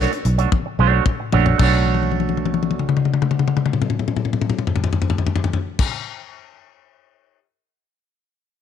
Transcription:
0.00 A3 D4 F#4 C#5
0.12 muted clean electric guitar stroke, closed hi-hat
0.25 B1, muted clean electric guitar stroke, closed hi-hat
0.38 A3 D4 F#4 C#5, closed hi-hat
0.52 kick, high tom
0.66 muted clean electric guitar stroke
0.79 B1 A3 D4 F#4 C#5
0.92 A3 D4 F#4 C#5
1.06 kick, mid tom
1.20 muted clean electric guitar stroke
1.32 A#1 A3 D4 F#4 C#5, floor tom
1.46 A3 D4 F#4 C#5, floor tom
1.58 B1 A3 D4, kick, crash
1.62 F#4 C#5
1.86 high tom
1.94 high tom
2.03 high tom
2.12 high tom
2.20 high tom
2.29 high tom
2.37 high tom
2.45 high tom
2.54 high tom
2.63 high tom
2.71 high tom
2.79 mid tom
2.89 mid tom
2.97 mid tom
3.05 mid tom
3.13 mid tom
3.22 mid tom
3.31 mid tom
3.39 mid tom
3.48 mid tom
3.57 mid tom
3.66 mid tom
3.73 mid tom
3.82 mid tom
3.90 mid tom
3.99 mid tom
4.08 mid tom
4.16 mid tom
4.25 mid tom
4.33 mid tom
4.41 mid tom
4.50 mid tom
4.59 mid tom
4.67 floor tom
4.76 floor tom
4.84 floor tom
4.93 floor tom
5.02 floor tom
5.10 floor tom
5.18 floor tom
5.27 floor tom
5.36 floor tom
5.44 floor tom
5.53 floor tom
5.79 kick, crash

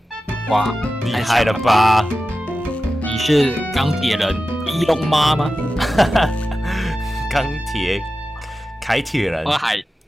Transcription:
0.11 A4 A5
0.28 A1 A4 A5, high bongo, high conga, high timbale, long guiro, claves
0.47 C4 C5 F5 C6, high bongo, high conga
0.65 A3 A4 A5, high bongo, high conga, high timbale, short guiro
0.82 A2 C4 C5 E5 C6 E6, high bongo, high conga, short guiro
1.01 D5 D6, high bongo, high conga, low conga, high timbale, long guiro, claves
1.20 E4 E5 E6, high conga
1.38 F2 C5 C6, high bongo, low bongo, high conga, high timbale, low timbale, short guiro
1.56 C4 C5 C6, high bongo, high conga, high timbale, short guiro
1.74 F3 F4 C5 F5 C6, high bongo, high timbale, long guiro, claves
1.93 high bongo, high conga
2.10 A3 A4 D5 A5 D6, high bongo, high conga, high timbale, short guiro, claves
2.28 F2 C5 C6, high bongo, high conga, high timbale, short guiro
2.47 F3 F4 F5, high bongo, high conga, long guiro
2.64 E2 C4 C5 C6, high conga, high timbale, claves
2.83 D#2, high bongo, low bongo, high conga, high timbale, low timbale, short guiro
3.02 D#4 F#4 D#5 F#5 D#6, high bongo, high conga, short guiro
3.20 high bongo, high timbale, long guiro, claves
3.38 B3 F#4 B4 F#5 B5, high bongo, high conga
3.57 F#3 F#4 F#5, high bongo, high conga, high timbale, short guiro
3.75 F#2 B3 B4 F5 B5, high bongo, high conga, short guiro
3.93 high bongo, high conga, low conga, high timbale, long guiro, claves
4.11 D#4 D#5 D#6, high conga
4.29 E2, high bongo, low bongo, high conga, high timbale, short guiro
4.48 B3 B4 B5, high bongo, high conga, high timbale, short guiro
4.66 E3 E4 D5 E5 D6, high bongo, high conga, high timbale, long guiro, claves
4.79 high bongo
4.84 high conga
4.91 high bongo
5.02 G#3 G#4 G#5, high bongo, high conga, high timbale, short guiro, claves
5.15 low bongo
5.21 B1 E5 E6, high timbale, short guiro
5.27 high bongo
5.39 E3 E4 E5, low bongo, low conga, long guiro
5.46 high timbale
5.57 B1 B3 B4 B5, low conga, low timbale, claves
5.63 low bongo
5.70 low timbale
5.75 A1, low bongo, low conga, short guiro
5.82 low timbale
5.88 low bongo
5.94 E4 E5 E6, low conga, low timbale, short guiro
6.00 low bongo
6.07 low timbale
6.12 A1 A3 E4 A4 C5 E5 A5, low bongo, low conga, low timbale, long guiro, claves

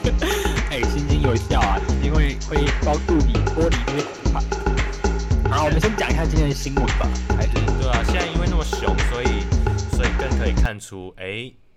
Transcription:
0.04 A#1, kick, shaker
0.19 shaker
0.31 cross-stick, open hi-hat, shaker
0.45 G#1, cross-stick, shaker
0.57 kick, clap, shaker
0.72 shaker
0.83 A#1, cross-stick, open hi-hat, shaker
0.98 shaker
1.10 D2, kick, shaker
1.24 cross-stick, mid tom
1.36 open hi-hat, shaker
1.50 C2, kick, shaker
1.62 A#1, kick, clap, shaker
1.77 cross-stick, shaker
1.89 C2, open hi-hat, shaker
2.03 A#1, shaker
2.15 G#1, kick, shaker
2.30 shaker
2.41 open hi-hat, shaker
2.56 G#1, cross-stick, shaker
2.67 kick, clap, shaker
2.82 C2, shaker
2.94 open hi-hat, shaker
3.08 A#1, cross-stick, shaker
3.20 G#1, kick, shaker
3.35 G#1, snare, mid tom
3.47 cross-stick, open hi-hat, shaker
3.61 A#1, kick, shaker
3.73 kick, clap, shaker
3.88 cross-stick, snare, shaker
3.99 snare, open hi-hat, shaker
4.14 shaker
4.26 A1, kick, shaker
4.40 shaker
4.52 cross-stick, open hi-hat, shaker
4.66 G1, cross-stick, shaker
4.78 kick, clap, shaker
4.93 shaker
5.04 A1, cross-stick, open hi-hat, shaker
5.19 shaker
5.31 D2, kick, shaker
5.45 cross-stick, mid tom
5.57 open hi-hat, shaker
5.72 A1, kick, shaker
5.83 G1, kick, clap, shaker
5.98 cross-stick, shaker
6.10 A1, open hi-hat, shaker
6.24 G1, shaker
6.36 F#1, kick, shaker
6.51 shaker
6.62 open hi-hat, shaker
6.77 F#1, cross-stick, shaker
6.89 kick, clap, shaker
7.03 B1, shaker
7.15 open hi-hat, shaker
7.29 A#1, cross-stick, mid tom, shaker
7.41 kick, shaker
7.56 F#1, snare, mid tom, shaker
7.68 F#1, cross-stick, open hi-hat, shaker
7.82 kick, shaker
7.94 A#1, kick, clap, shaker
8.08 B1, cross-stick, snare, shaker
8.20 snare, open hi-hat, shaker
8.35 F#1, shaker
8.47 A#1, kick, shaker
8.61 shaker
8.73 cross-stick, open hi-hat, shaker
8.87 G#1, cross-stick, shaker
8.99 kick, clap, shaker
9.14 shaker
9.25 A#1, cross-stick, open hi-hat, shaker
9.40 shaker
9.52 D2, kick, shaker
9.67 cross-stick, mid tom
9.78 open hi-hat, shaker
9.93 C2, kick, shaker
10.04 A#1, kick, clap, shaker
10.19 cross-stick, shaker
10.31 C2, open hi-hat, shaker
10.45 A#1, shaker
10.57 G#1, kick, shaker

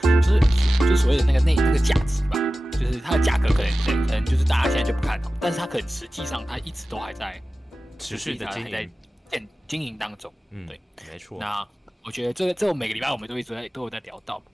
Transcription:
0.03 D2 C4 F4 A4, closed hi-hat, cabasa
0.23 C2, closed hi-hat
0.42 B1, kick, cross-stick, closed hi-hat, long guiro
0.62 closed hi-hat, cabasa
0.80 C4 F4 A4, cross-stick, closed hi-hat, cabasa
1.00 muted clean electric guitar stroke, closed hi-hat
1.19 C2, closed hi-hat, cabasa
1.39 closed hi-hat
1.57 A1 B3 E4 G4, closed hi-hat, cabasa
1.77 closed hi-hat, cabasa
1.96 G1, kick, cross-stick, closed hi-hat
2.16 closed hi-hat, cabasa
2.34 B3 E4 G4, closed hi-hat, cabasa
2.54 closed hi-hat
2.72 G1, closed hi-hat, cabasa
2.92 closed hi-hat
3.11 C2 B3 E4 G4, closed hi-hat, cabasa
3.31 B1, closed hi-hat
3.48 A1, kick, cross-stick, closed hi-hat, long guiro
3.69 closed hi-hat, cabasa
3.88 B3 E4 G4, cross-stick, closed hi-hat, cabasa
4.08 closed hi-hat
4.26 D2, closed hi-hat, cabasa
4.46 closed hi-hat
4.63 B1 C4 D4 F4 A4 C5, closed hi-hat, cabasa
4.85 closed hi-hat, cabasa
5.03 A1, kick, cross-stick, closed hi-hat
5.23 closed hi-hat, cabasa
5.41 C4 D4 F4 A4 C5, open hi-hat, cabasa
5.61 closed hi-hat
5.80 A1, closed hi-hat, cabasa
5.99 closed hi-hat
6.18 D2 C4 D4 F4 A4 C5, closed hi-hat, cabasa
6.38 C2, closed hi-hat
6.56 B1, kick, cross-stick, closed hi-hat, long guiro
6.77 closed hi-hat, cabasa
6.94 C4 D4 F4 A4 C5, closed hi-hat, cabasa
7.15 closed hi-hat
7.34 C2, closed hi-hat, cabasa
7.53 closed hi-hat
7.71 A1 B3 C4 E4 G4 B4, closed hi-hat, cabasa
7.92 closed hi-hat, cabasa
8.11 G1, kick, cross-stick, closed hi-hat
8.30 closed hi-hat, cabasa
8.48 B3 C4 E4 G4 B4, closed hi-hat, cabasa
8.69 closed hi-hat
8.88 G1, closed hi-hat, cabasa
9.08 closed hi-hat
9.25 B1 B3 F4 G4 B4, closed hi-hat, cabasa
9.46 A1, closed hi-hat
9.63 G1, kick, long guiro
9.84 cabasa
10.02 B3 F4 G4 B4, snare, cabasa
10.23 muted clean electric guitar stroke, snare

